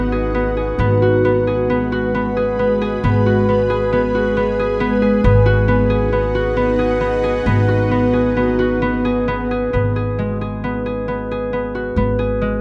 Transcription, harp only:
Already playing: B3 F#4 G#4
0.12 G#4
0.34 B3
0.57 G#4
0.79 B3
1.02 F#4
1.25 B3
1.47 G#4
1.70 B3
1.92 F#4
2.15 B3
2.37 G#4
2.59 B3
2.81 G#4
3.04 B3
3.26 F#4
3.49 B3
3.70 G#4
3.93 B3
4.15 F#4
4.37 B3
4.59 G#4
4.80 B3
5.02 G#4
5.24 B3
5.46 F#4
5.68 B3
5.90 G#4
6.12 B3
6.35 F#4
6.57 B3
6.79 G#4
7.00 B3
7.24 G#4
7.46 B3
7.68 F#4
7.91 B3
8.13 G#4
8.37 B3
8.59 F#4
8.82 B3
9.05 G#4
9.28 B3
9.51 G#4
9.73 B3
9.96 G#4
10.19 G#3
10.41 G#4
10.64 B3
10.86 G#4
11.08 B3
11.31 G#4
11.53 B3
11.75 F#4
11.97 B3
12.19 G#4
12.41 G#3

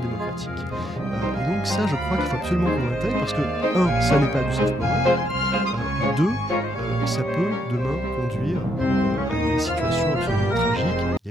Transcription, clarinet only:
0.20 F4
0.45 A#4
0.70 G#4
0.93 D#5
1.92 D5
2.41 C5
3.86 C#5
4.35 C5
5.05 C5
5.52 C5
6.00 C#5
6.50 C#5
6.73 C#5
7.77 C5
8.78 C4
9.17 C#4
9.28 D#4
9.65 F4
9.77 E4
10.15 F4
10.27 G4
10.50 A#4
10.75 C5

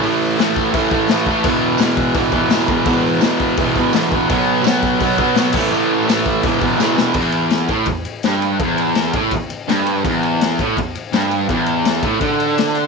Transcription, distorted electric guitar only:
0.01 A2 E3 A3
0.37 A2 E3
0.41 A3
0.72 A2 E3 A3
0.90 A3
0.94 E3
1.08 A2 E3
1.12 A3
1.27 E3 A3
1.44 E2 B2 E3
1.80 E2 B2 E3
2.14 E2 B2 E3
2.32 B2 E3
2.50 E2 B2 E3
2.67 E3
2.71 B2
2.85 E2 B2 E3
3.21 E2 B2
3.26 E3
3.58 E2 B2
3.62 E3
3.75 B2 E3
3.93 E2 B2 E3
4.11 B2 E3
4.29 B2 F#3
4.33 B3
4.62 B2 F#3
4.66 B3
4.99 B2 F#3 B3
5.18 F#3 B3
5.35 B2 F#3 B3
5.53 E3 A3
5.57 A2
5.71 A2 E3 A3
6.05 A2 E3 A3
6.42 E2 B2 E3
6.60 B2 E3
6.78 E2 B2
6.82 E3
6.96 B2 E3
7.14 E2
7.69 A2
7.86 E2
8.24 G2
8.60 E2
9.15 A2
9.34 E2
9.68 G2
10.04 E2
10.60 A2
10.77 E2
11.12 G2
11.48 E2
12.02 A2
12.21 D3

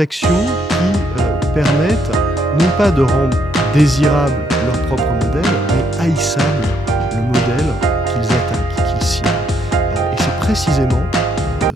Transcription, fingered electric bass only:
0.24 F1
0.71 F1
0.94 F1
1.19 F1
1.42 F1
1.66 G#1
1.89 G1
2.14 F1
2.61 F1
2.84 F1
3.08 F1
3.32 F1
3.57 G#1
3.79 D2
4.04 D#2
4.51 D#2
4.74 D#2
4.98 D#2
5.21 D#2
5.46 G2
5.69 G1
6.40 G1
6.64 G1
6.88 G1
7.11 G1
7.35 G1
7.59 G1
7.83 F1
8.30 F1
8.54 F1
8.78 F1
9.01 F1
9.25 G#1
9.49 G1
9.72 F1
10.19 F1
10.43 F1
10.67 F1
10.90 F1
11.14 G#1
11.38 D2
11.61 D#2

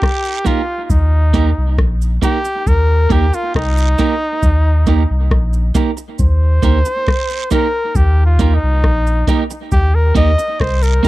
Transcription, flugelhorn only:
Already playing: G4
0.46 F4
0.84 F4
0.90 D#4
2.24 G4
2.68 A#4
3.12 G4
3.35 F4
3.56 D#4
6.20 C5
7.51 A#4
7.96 G4
8.26 F4
8.54 D#4
9.72 G4
9.95 A#4
10.17 D#5
10.60 C5
10.83 A#4

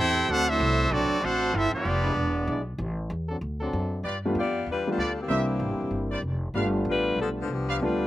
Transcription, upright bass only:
Already playing: E2
0.29 D2
0.60 C2
0.91 B1
1.10 muted upright bass stroke
1.23 A1
1.54 G1
1.73 muted upright bass stroke
1.85 F1
2.16 E1
2.47 B1
2.78 A1
3.10 E2
3.41 D2
3.73 F#2
4.04 G2
4.35 F2
4.66 E2
4.98 D2
5.28 C2
5.60 A1
5.70 G1
5.80 E1
5.91 G1
6.22 F1
6.54 G1
6.85 A1
7.16 B1
7.48 C2
7.80 D2

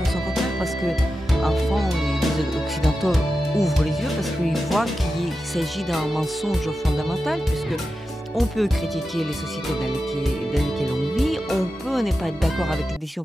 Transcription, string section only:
Already playing: E4 G4 D5
1.30 C#5 A5
3.13 D5
5.00 F#4 D5 A5
6.86 C#5
8.71 G4 E5 D6
10.57 C#6
12.43 C6

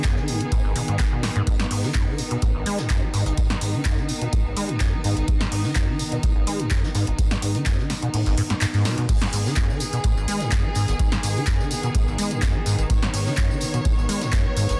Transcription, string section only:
Already playing: D#3 B3 G#4
1.47 D#4
9.09 D#3 B3 G#4
12.90 C#5

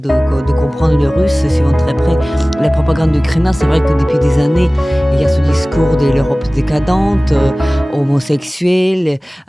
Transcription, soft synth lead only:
0.09 D#5
0.33 B4
0.80 B4
1.03 C#5
1.50 B4
1.73 B4
2.20 E5
3.85 C#5
4.08 B4
4.55 B4
4.78 C#5
5.24 C#5
5.71 B4
7.60 E5

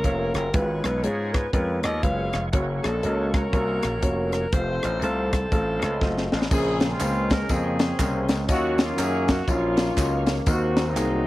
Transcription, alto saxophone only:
Already playing: A#4
0.35 A#4
0.54 B4
0.85 B4
1.04 G#4
1.33 B4
1.53 B4
1.83 D#5
2.03 F5
2.83 A4
3.33 A#4
4.33 A#4
4.53 C5
5.03 A4
5.33 A4

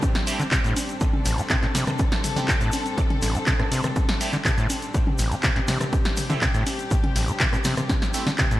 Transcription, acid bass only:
0.40 D3
0.52 C3
0.64 A2
1.01 A2
1.26 A1
1.38 D3
1.50 C3
1.62 A2
1.75 C3
1.87 C3
2.36 D3
2.48 C3
2.61 A2
2.97 A2
3.22 A1
3.35 D3
3.47 C3
3.59 A2
3.71 C3
3.84 C3
4.33 D3
4.45 C3
4.58 A2
4.94 A2
5.19 A1
5.31 D3
5.43 C3
5.56 A2
5.68 C3
5.80 C3
6.30 D3
6.42 C3
6.54 A2
6.91 A2
7.16 A1
7.28 D3
7.40 C3
7.53 A2
7.65 C3
7.77 C3
8.27 D3
8.39 C3
8.51 A2

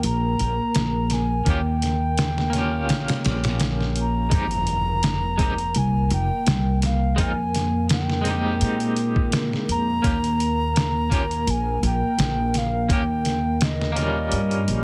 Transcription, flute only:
0.05 A#5
1.13 G#5
1.49 G5
4.01 A#5
5.78 G#5
6.13 G5
6.85 F5
7.21 G#5
7.93 G5
9.71 A#5
11.50 G#5
11.86 G5
12.58 F5
12.93 G5
13.64 D#5

